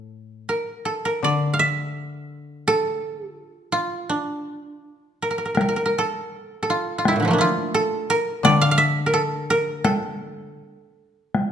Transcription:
0.00 0.48 A2 soft
0.00 0.55 A4 soft
0.49 0.91 A#4 soft
0.85 1.11 A4 medium
1.05 2.74 A#4 medium
1.23 3.36 D3 soft
1.23 2.84 D5 medium
1.54 1.65 F5 medium
1.59 3.09 E5 medium
2.68 3.36 A4 medium
3.36 3.72 F4 medium
3.72 5.91 F4 medium
4.09 6.52 D4 medium
5.22 5.30 A#4 soft
5.31 5.38 A#4 soft
5.38 5.45 A#4 soft
5.45 5.54 A#4 soft
5.55 5.60 A#4 soft
5.55 taiko rim medium
5.55 taiko high medium
5.61 5.68 A#4 soft
5.69 5.76 A#4 soft
5.76 5.85 A#4 soft
5.86 6.04 A#4 medium
5.98 6.62 A4 medium
6.63 7.22 A4 soft
6.70 6.98 F4 medium
6.98 7.14 F4 medium
7.05 7.38 E4 medium
7.05 taiko rim medium
7.05 taiko high medium
7.13 7.37 A2 soft
7.13 7.34 A#2 soft
7.20 7.44 D3 soft
7.20 7.37 E3 soft
7.25 7.44 F3 soft
7.25 8.16 A3 soft
7.31 7.80 A#3 soft
7.31 9.76 D4 soft
7.38 8.67 E4 soft
7.38 8.84 F4 medium
7.74 8.16 A4 medium
8.10 9.06 A#4 medium
8.43 10.57 D3 soft
8.43 10.05 D5 loud
8.43 taiko rim medium
8.43 taiko high medium
8.61 8.71 F5 medium
8.71 8.84 F5 medium
8.78 10.27 E5 medium
9.06 9.20 A#4 medium
9.14 9.56 A4 medium
9.50 9.90 A#4 medium
9.84 11.52 A4 medium
9.84 taiko rim medium
9.84 taiko high medium
11.35 taiko rim soft
11.35 taiko high medium

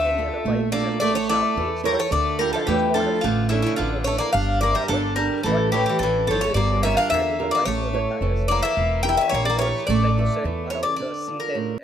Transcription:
0.00 0.29 D2 medium
0.00 0.45 D3 medium
0.00 0.68 A3 medium
0.00 0.72 E5 medium
0.18 0.62 D4 medium
0.18 0.63 F4 soft
0.18 0.63 A4 medium
0.45 1.01 A#1 medium
0.45 1.00 A3 medium
0.72 0.99 A#3 medium
0.72 0.96 D4 soft
0.72 0.96 F4 soft
0.72 0.96 A4 medium
0.72 0.99 D5 medium
1.00 1.40 A1 medium
1.00 1.14 A3 medium
1.00 1.55 A3 medium
1.00 1.14 D5 medium
1.15 1.29 A3 medium
1.15 1.28 C#5 medium
1.29 1.81 A3 medium
1.29 1.74 E4 soft
1.29 1.74 A4 soft
1.29 1.81 D5 medium
1.29 1.74 E5 medium
1.56 1.95 E2 medium
1.56 2.11 E3 medium
1.83 1.98 G3 medium
1.83 2.06 E4 soft
1.83 2.06 A4 soft
1.83 1.99 A#4 medium
1.83 2.06 C#5 soft
1.99 2.12 A3 medium
1.99 2.12 C#5 medium
2.11 2.51 D2 medium
2.11 2.65 D3 medium
2.11 2.38 A3 medium
2.11 2.38 D5 medium
2.39 2.53 G3 medium
2.39 2.84 D4 soft
2.39 2.84 E4 soft
2.39 2.85 F4 medium
2.39 2.52 A#4 medium
2.53 2.67 F3 medium
2.53 2.66 A4 medium
2.67 3.06 E2 medium
2.67 2.94 E3 medium
2.67 3.21 A3 medium
2.67 2.96 G4 medium
2.94 3.21 F3 medium
2.94 3.17 D4 soft
2.94 3.18 E4 soft
2.94 3.18 F4 soft
2.94 3.23 A4 medium
3.21 3.63 A1 medium
3.21 3.49 D3 medium
3.21 3.77 A3 medium
3.21 3.48 F4 medium
3.49 3.64 C#3 medium
3.49 3.95 D4 soft
3.49 3.61 E4 medium
3.49 3.95 E4 soft
3.49 3.96 A4 soft
3.62 3.76 E4 medium
3.66 3.77 C#3 medium
3.76 4.18 A1 medium
3.76 4.04 D3 medium
3.76 4.33 E3 medium
3.76 4.03 F4 medium
4.04 4.20 A3 medium
4.04 4.29 D4 soft
4.04 4.29 E4 soft
4.04 4.29 A4 soft
4.04 4.18 C#5 medium
4.18 4.33 A#3 medium
4.18 4.32 D5 medium
4.33 4.73 G1 loud
4.33 4.88 G3 medium
4.33 4.60 D4 medium
4.33 4.59 F5 medium
4.61 4.75 A#3 medium
4.61 5.06 D4 soft
4.61 5.06 G4 soft
4.61 5.06 A#4 medium
4.61 4.74 D5 medium
4.75 4.88 G3 medium
4.75 4.88 A#4 medium
4.88 5.28 G1 medium
4.88 5.15 D3 medium
4.88 5.44 D3 medium
4.88 5.15 A4 medium
5.16 5.42 G3 medium
5.16 5.39 D4 soft
5.16 5.39 G4 soft
5.16 5.42 A#4 medium
5.16 5.40 A#4 medium
5.43 5.83 A1 medium
5.43 5.71 E3 medium
5.43 5.99 A3 medium
5.43 5.71 A4 medium
5.72 5.86 E3 medium
5.72 6.17 E4 soft
5.72 5.85 G4 medium
5.72 6.17 A4 soft
5.72 6.18 C#5 soft
5.86 6.01 E3 medium
5.86 5.99 G4 medium
5.99 6.25 A1 medium
5.99 6.55 E3 medium
5.99 6.28 E3 medium
5.99 6.25 A4 medium
6.27 6.53 G1 medium
6.27 6.42 F3 medium
6.27 6.51 E4 soft
6.27 6.41 A4 medium
6.27 6.51 A4 soft
6.27 6.51 C#5 soft
6.41 6.56 A3 medium
6.41 6.54 C#5 medium
6.54 6.94 G1 medium
6.54 7.10 G3 medium
6.54 6.82 A#3 medium
6.54 6.83 D5 medium
6.83 6.97 C#4 medium
6.83 7.28 F4 soft
6.83 7.28 G4 soft
6.83 7.28 A#4 soft
6.83 6.96 E5 medium
6.97 7.11 D4 medium
6.97 7.09 F5 medium
7.10 7.50 E2 medium
7.10 7.65 D3 medium
7.10 7.51 E5 medium
7.14 7.51 A#3 medium
7.39 7.61 F4 soft
7.39 7.61 G4 soft
7.39 7.62 A#4 medium
7.51 7.67 A#3 medium
7.51 7.65 D5 medium
7.65 8.05 A1 medium
7.65 8.20 A3 medium
7.65 8.46 A3 medium
7.65 8.45 C#5 medium
7.93 8.38 E4 soft
7.93 8.38 A4 soft
7.93 8.39 C#5 medium
8.21 8.60 F1 medium
8.21 8.75 E3 medium
8.48 8.64 A#3 medium
8.48 8.72 E4 soft
8.48 8.72 A4 soft
8.48 8.72 C#5 soft
8.48 8.62 D5 medium
8.63 9.03 A#3 medium
8.63 9.02 E5 medium
8.77 9.16 E1 medium
8.77 9.31 E3 medium
9.03 9.49 E4 soft
9.03 9.49 G4 soft
9.03 9.49 A#4 medium
9.03 9.17 G5 loud
9.09 9.20 E4 medium
9.17 9.33 C#4 medium
9.17 9.32 E5 medium
9.29 9.71 A#1 medium
9.29 9.86 E3 medium
9.29 9.44 C#5 medium
9.34 9.47 A#3 medium
9.45 9.58 D5 medium
9.50 9.61 A#3 medium
9.59 9.87 A3 medium
9.59 9.83 E4 soft
9.59 9.83 G4 soft
9.59 9.83 A#4 soft
9.59 9.85 C#5 medium
9.87 10.27 A1 loud
9.87 10.42 A3 medium
9.87 10.68 A3 medium
9.87 10.67 D5 medium
10.18 10.61 E4 soft
10.18 10.62 A4 soft
10.18 10.62 E5 medium
10.44 10.83 E2 medium
10.44 10.98 E3 medium
10.70 10.94 E4 soft
10.70 10.94 A4 soft
10.70 10.82 C#5 medium
10.70 10.95 C#5 soft
10.83 10.95 D5 medium
10.96 11.53 D3 soft
10.96 11.36 D5 medium
11.28 11.72 D4 soft
11.28 11.72 F4 soft
11.40 11.78 A#4 medium
11.55 11.78 A2 soft

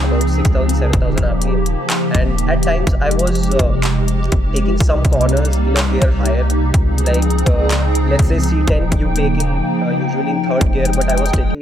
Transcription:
0.00 0.42 C#2 loud
0.00 2.83 C#3 medium
0.00 4.76 F3 medium
0.00 0.91 C4 medium
0.00 4.76 D#4 medium
0.00 0.91 G#4 medium
0.21 closed hi-hat medium
0.45 0.91 C#2 loud
0.45 kick medium
0.45 closed hi-hat medium
0.69 closed hi-hat medium
0.93 1.17 D#1 loud
0.93 2.85 A#3 medium
0.93 6.70 G4 medium
0.93 kick loud
0.93 closed hi-hat medium
1.18 1.76 D#1 loud
1.18 kick medium
1.18 closed hi-hat medium
1.42 closed hi-hat medium
1.66 closed hi-hat medium
1.90 clap loud
1.90 closed hi-hat medium
2.15 2.84 D#1 loud
2.15 kick medium
2.15 closed hi-hat medium
2.38 closed hi-hat medium
2.63 closed hi-hat medium
2.87 3.57 F1 loud
2.87 6.70 C3 medium
2.87 4.78 G#3 medium
2.87 kick loud
2.87 closed hi-hat medium
3.11 closed hi-hat medium
3.19 closed hi-hat medium
3.27 closed hi-hat medium
3.35 closed hi-hat soft
3.43 closed hi-hat soft
3.51 closed hi-hat soft
3.59 4.29 F1 loud
3.59 kick medium
3.59 closed hi-hat medium
3.83 clap loud
3.83 closed hi-hat medium
4.08 closed hi-hat medium
4.32 4.79 F1 loud
4.32 kick medium
4.32 closed hi-hat medium
4.56 closed hi-hat medium
4.80 5.04 C2 loud
4.80 6.72 G3 medium
4.80 6.72 A#3 medium
4.80 11.55 D#4 medium
4.80 kick loud
4.80 closed hi-hat medium
5.05 5.98 C2 loud
5.05 kick medium
5.05 closed hi-hat medium
5.13 closed hi-hat medium
5.21 closed hi-hat medium
5.29 closed hi-hat soft
5.37 closed hi-hat soft
5.45 closed hi-hat soft
5.53 closed hi-hat medium
5.77 clap loud
5.77 closed hi-hat medium
6.02 6.71 C2 loud
6.02 kick medium
6.02 closed hi-hat medium
6.26 closed hi-hat medium
6.50 closed hi-hat medium
6.74 7.44 C#2 loud
6.74 8.66 C#3 medium
6.74 11.55 F3 medium
6.74 8.66 C4 medium
6.74 8.66 G#4 medium
6.74 kick loud
6.74 closed hi-hat medium
6.98 closed hi-hat medium
7.06 closed hi-hat medium
7.14 closed hi-hat medium
7.22 closed hi-hat soft
7.30 closed hi-hat soft
7.38 closed hi-hat soft
7.46 8.16 C#2 loud
7.46 kick medium
7.46 closed hi-hat medium
7.71 clap loud
7.71 closed hi-hat medium
7.95 closed hi-hat medium
8.19 8.66 C#2 loud
8.19 kick medium
8.19 closed hi-hat medium
8.43 closed hi-hat medium
8.67 8.91 D#1 loud
8.67 10.59 C#3 medium
8.67 10.59 A#3 medium
8.67 11.55 G5 medium
8.67 kick loud
8.67 closed hi-hat medium
8.92 9.61 D#1 loud
8.92 kick medium
8.92 closed hi-hat medium
9.16 closed hi-hat medium
9.40 closed hi-hat medium
10.61 11.31 F1 loud
10.61 11.55 C3 medium
10.61 11.55 G#3 medium
10.61 11.55 D#4 medium
10.61 11.55 G#4 medium
10.61 11.55 G5 medium
10.61 kick loud
10.61 closed hi-hat medium
10.85 closed hi-hat medium
10.93 closed hi-hat medium
11.01 closed hi-hat medium
11.09 closed hi-hat soft
11.18 closed hi-hat soft
11.26 closed hi-hat soft
11.33 11.55 F1 loud
11.33 kick medium
11.33 closed hi-hat medium

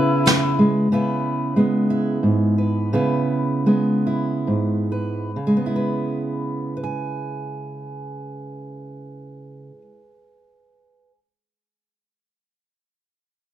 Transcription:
0.00 0.91 C#3 medium
0.00 0.91 B3 medium
0.00 0.23 E4 medium
0.00 0.25 E4 medium
0.00 0.55 E4 medium
0.00 0.22 G#4 medium
0.00 0.87 B4 medium
0.00 0.22 C#5 medium
0.25 0.87 E4 medium
0.25 snare medium
0.25 closed hi-hat medium
0.59 0.87 G#3 medium
0.92 2.23 C#3 medium
0.92 1.56 B3 medium
0.92 1.90 E4 medium
0.92 2.58 B4 medium
1.56 3.66 G#3 medium
1.56 2.93 B3 soft
1.90 2.94 E4 medium
2.23 2.92 G#2 medium
2.58 2.94 B4 soft
2.93 4.47 C#3 medium
2.93 3.66 B3 medium
2.93 4.05 E4 medium
2.93 4.91 B4 medium
3.66 5.30 G#3 medium
3.66 5.56 B3 soft
4.07 5.30 E4 soft
4.47 5.36 G#2 soft
4.92 5.31 B4 soft
5.36 9.71 C#3 soft
5.47 9.81 G#3 soft
5.57 6.76 B3 soft
5.66 10.01 E4 soft
5.76 6.77 B4 soft
6.77 11.11 B4 soft
6.84 11.18 G#5 medium

